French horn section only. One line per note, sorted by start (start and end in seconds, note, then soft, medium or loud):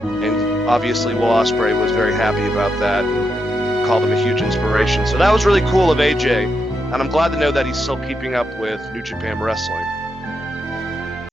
0.03 0.72 D#4 loud
0.76 1.12 E4 loud
1.10 2.19 F#4 loud
2.18 2.91 G#4 loud
2.93 3.29 F#4 loud
3.31 4.39 F#4 loud
4.40 5.53 G#4 loud
5.52 6.70 F#4 loud
6.70 8.70 E4 loud